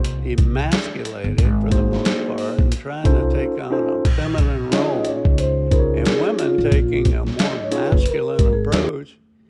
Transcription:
0.00 0.31 C2 medium
0.04 closed hi-hat loud
0.38 0.67 C2 medium
0.38 kick medium
0.38 closed hi-hat medium
0.72 snare loud
0.72 closed hi-hat medium
1.05 closed hi-hat medium
1.24 1.36 G1 medium
1.38 1.95 G#1 medium
1.38 kick loud
1.38 closed hi-hat loud
1.70 2.66 A#3 medium
1.70 2.66 D#4 medium
1.70 2.66 F#4 medium
1.70 2.66 G#4 medium
1.70 2.67 C5 medium
1.70 kick medium
1.70 closed hi-hat medium
1.93 snare soft
2.05 snare loud
2.05 closed hi-hat loud
2.38 open hi-hat soft
2.59 2.70 A#1 medium
2.59 kick medium
2.72 closed hi-hat loud
3.04 3.33 C2 medium
3.04 3.54 C#4 medium
3.04 3.54 D#4 medium
3.04 3.54 F4 medium
3.04 3.54 A4 medium
3.04 3.55 C5 loud
3.04 kick medium
3.04 closed hi-hat medium
3.71 4.05 C#4 medium
3.71 4.05 D#4 medium
3.71 4.05 F4 medium
3.71 4.05 A4 medium
3.71 4.06 C5 medium
4.05 4.61 A#1 medium
4.05 kick loud
4.05 closed hi-hat medium
4.05 crash medium
4.38 kick medium
4.38 closed hi-hat medium
4.71 5.66 C#4 medium
4.71 5.66 D#4 medium
4.71 5.67 F4 medium
4.71 5.67 G#4 medium
4.71 5.67 C#5 medium
4.71 5.07 D#5 medium
4.71 snare loud
4.71 closed hi-hat loud
5.05 5.37 C#5 medium
5.05 closed hi-hat medium
5.25 6.01 C#2 medium
5.25 kick medium
5.38 5.73 C5 medium
5.38 closed hi-hat loud
5.71 6.66 C#4 medium
5.71 6.66 D#4 medium
5.71 6.66 F4 medium
5.71 6.67 G#4 medium
5.71 6.06 A#4 medium
5.71 5.80 C5 medium
5.71 kick medium
5.71 closed hi-hat medium
5.79 6.70 C#5 medium
6.05 6.36 G#4 medium
6.05 snare loud
6.05 closed hi-hat medium
6.38 7.01 F4 medium
6.38 closed hi-hat medium
6.58 6.70 A1 medium
6.72 7.28 A#1 medium
6.72 kick loud
6.72 closed hi-hat medium
7.05 kick medium
7.05 closed hi-hat medium
7.27 snare soft
7.39 7.63 D#5 medium
7.39 snare loud
7.39 closed hi-hat loud
7.64 7.85 C#5 medium
7.71 7.97 C#4 medium
7.71 7.97 D#4 medium
7.71 7.97 F4 medium
7.71 7.97 G#4 medium
7.71 7.98 C#5 medium
7.71 closed hi-hat medium
7.86 8.07 B4 medium
7.92 8.04 F#1 medium
7.92 kick medium
8.06 8.53 A#4 loud
8.06 closed hi-hat medium
8.39 8.67 G#1 medium
8.39 kick medium
8.39 closed hi-hat medium
8.53 8.74 G#4 medium
8.72 8.89 D#2 loud
8.72 8.89 G4 medium
8.72 snare loud
8.72 closed hi-hat loud

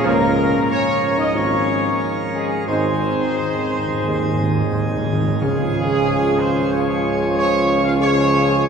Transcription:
0.03 0.58 C#2 loud
0.03 5.42 G#2 medium
0.03 0.26 F3 loud
0.03 2.64 F3 medium
0.03 0.26 A#3 medium
0.03 0.65 A#3 medium
0.03 2.64 C#4 medium
0.03 2.64 A#4 medium
0.03 0.70 A#4 loud
0.70 1.04 C#4 medium
0.70 1.15 C#5 loud
1.17 1.33 D#4 medium
1.17 1.33 D#5 loud
1.34 1.89 G#1 medium
1.34 1.57 F3 medium
1.34 1.57 A#3 medium
1.34 2.34 C#4 medium
1.34 2.18 C#5 loud
2.34 2.66 G#3 medium
2.34 2.66 G#4 medium
2.67 3.25 G#1 medium
2.67 2.75 G#2 soft
2.67 5.42 D#3 medium
2.67 2.93 D#3 medium
2.67 2.93 G#3 medium
2.67 5.03 C4 medium
2.67 5.42 D#4 medium
2.67 5.40 G#4 medium
2.67 5.03 C5 loud
2.76 2.83 G#2 soft
2.84 2.91 G#2 soft
2.92 2.99 G#2 soft
3.00 3.06 G#2 soft
3.16 3.22 G#2 soft
3.24 3.30 G#2 soft
3.31 3.38 G#2 medium
3.39 3.46 G#2 soft
3.47 3.53 G#2 soft
3.54 3.61 G#2 medium
3.63 3.70 G#2 medium
3.71 3.77 G#2 medium
3.79 3.85 G#2 medium
3.86 3.93 G#2 medium
3.94 4.01 G#2 medium
4.02 4.61 D#2 medium
4.02 4.09 G#2 medium
4.02 4.28 D#3 medium
4.02 4.29 G#3 medium
4.10 4.16 G#2 medium
4.17 4.24 G#2 medium
4.25 4.33 G#2 medium
4.34 4.40 G#2 medium
4.41 4.47 G#2 medium
4.49 4.56 G#2 medium
4.57 4.63 G#2 medium
4.64 4.72 G#2 loud
4.73 4.79 G#2 loud
4.80 4.87 G#2 medium
4.88 4.96 G#2 medium
4.97 5.03 G#2 loud
5.04 5.12 G#2 loud
5.13 5.19 G#2 loud
5.20 5.26 G#2 loud
5.28 5.35 G#2 loud
5.41 8.69 C#2 medium
5.41 6.68 C#3 medium
5.41 8.69 C#3 medium
5.41 6.36 C#3 loud
5.41 6.68 F3 medium
5.41 8.69 F3 medium
5.41 8.69 C#4 medium
5.41 6.36 G#4 loud
5.41 8.69 G#4 medium
6.39 6.72 C5 loud
6.72 7.34 C#3 medium
6.72 7.34 F3 medium
6.72 7.97 F4 loud
6.72 7.36 C#5 medium
7.37 7.97 C#3 medium
7.37 7.97 F3 medium
7.37 7.82 C#5 loud
7.84 7.92 F5 loud
8.00 8.69 C#3 medium
8.00 8.69 F3 medium
8.00 8.69 G#4 loud
8.00 8.69 C#5 loud

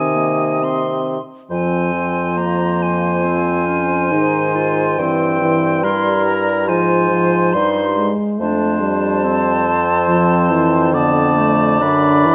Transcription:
0.00 1.18 C3 medium
0.00 1.19 D#3 medium
0.00 0.17 C4 medium
0.00 1.21 D#5 medium
0.00 0.65 G#5 medium
0.15 0.60 A#3 medium
0.61 1.19 C4 soft
0.61 1.22 C6 medium
1.49 4.14 F2 medium
1.49 1.91 F3 medium
1.49 2.38 C4 medium
1.49 5.86 C5 medium
1.49 2.39 G#5 medium
1.93 4.13 F3 medium
2.37 3.26 A#3 medium
2.37 2.84 A#5 medium
2.82 5.00 G#5 medium
3.24 3.68 C4 medium
3.67 4.13 C#4 medium
4.11 4.98 G#2 medium
4.11 4.99 D#3 medium
4.11 4.57 D#4 medium
4.55 4.99 F4 medium
4.98 6.71 G2 medium
4.98 5.41 E3 medium
4.98 5.84 C4 medium
4.98 5.85 G5 medium
5.41 5.85 E3 medium
5.84 6.70 G3 medium
5.84 6.72 E4 medium
5.84 6.68 A#4 medium
5.84 6.25 C6 medium
6.26 6.70 A#5 medium
6.68 7.54 G#2 medium
6.68 7.11 F3 medium
6.68 7.54 F4 medium
6.68 8.09 C5 medium
6.68 7.55 G#5 medium
7.11 7.56 F3 medium
7.53 8.11 G2 medium
7.53 7.84 G3 medium
7.53 8.11 D#4 medium
7.53 8.12 C6 medium
7.96 8.40 G#3 medium
8.39 11.84 F2 medium
8.39 8.82 A3 medium
8.39 9.26 D4 medium
8.39 10.96 C5 medium
8.39 10.91 A5 medium
8.80 9.80 G3 medium
9.25 10.96 C4 medium
10.08 10.51 F3 medium
10.50 10.96 E3 medium
10.94 11.81 D3 medium
10.94 11.39 B3 medium
10.94 12.34 D5 medium
10.94 11.84 A5 medium
11.37 11.80 A3 medium
11.80 12.34 F#2 medium
11.80 12.27 D3 medium
11.80 12.34 D4 medium
11.80 12.34 B5 medium
12.25 12.34 E3 medium

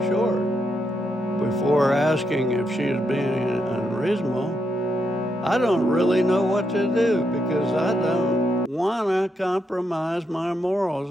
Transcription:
0.00 7.07 B2 soft
0.00 7.06 F#3 soft
0.00 5.27 G#3 soft
0.00 0.28 B3 soft
5.77 8.66 B3 soft
5.83 8.66 D#4 soft
7.08 8.66 B2 medium
7.08 8.66 F#3 medium

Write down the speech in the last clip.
short. Before asking if she is being unreasonable, I don't really know what to do because I don't want to compromise my morals